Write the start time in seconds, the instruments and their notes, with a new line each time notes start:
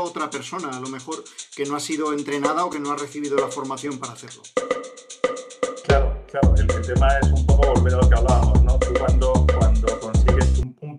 0.06 shaker
0.20 shaker
0.32 shaker
0.46 shaker
0.59 shaker
0.72 shaker
0.85 shaker
0.99 shaker
1.12 shaker
1.26 shaker
1.39 shaker
1.52 shaker
1.65 shaker
1.79 shaker
1.92 shaker
2.05 shaker
2.18 shaker
2.32 shaker
2.45 cross-stick, shaker
2.58 shaker
2.71 shaker
2.85 shaker
2.98 shaker
3.12 shaker
3.24 shaker
3.38 cross-stick, shaker
3.51 shaker
3.64 shaker
3.77 shaker
3.91 shaker
4.04 shaker
4.18 shaker
4.30 shaker
4.44 shaker
4.57 cross-stick, shaker
4.71 cross-stick, shaker
4.84 shaker
4.97 shaker
5.10 shaker
5.24 cross-stick, shaker
5.37 shaker
5.50 shaker
5.63 cross-stick, shaker
5.77 shaker
5.90 kick, snare
6.43 log drum bass E2, kick, shaker
6.57 shaker
6.69 cross-stick, shaker
6.83 shaker
6.96 kick, shaker
7.09 shaker
7.22 log drum bass D2, shaker
7.36 shaker
7.49 kick, shaker
7.63 cross-stick, shaker
7.76 log drum bass E2, shaker
7.89 shaker
8.02 log drum bass B1, kick, shaker
8.16 shaker
8.29 log drum bass C2, open hi-hat, shaker
8.42 log drum bass B1, shaker
8.55 log drum bass C2, kick, shaker
8.69 shaker
8.82 cross-stick, shaker
8.95 cross-stick, shaker
9.08 kick, shaker
9.22 shaker
9.35 log drum bass D2, shaker
9.49 cross-stick, shaker
9.61 kick, shaker
9.75 shaker
9.87 cross-stick, shaker
10.02 shaker
10.14 kick, shaker
10.28 log drum bass D2, cross-stick, shaker
10.41 log drum bass C2, open hi-hat, shaker
10.55 shaker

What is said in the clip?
otra persona, a lo mejor que no ha sido entrenada o que no ha recibido la formación para hacerlo. Claro, claro, el, tema es un poco volver a lo que hablábamos, ¿no? Tú cuando, cuando consigues un,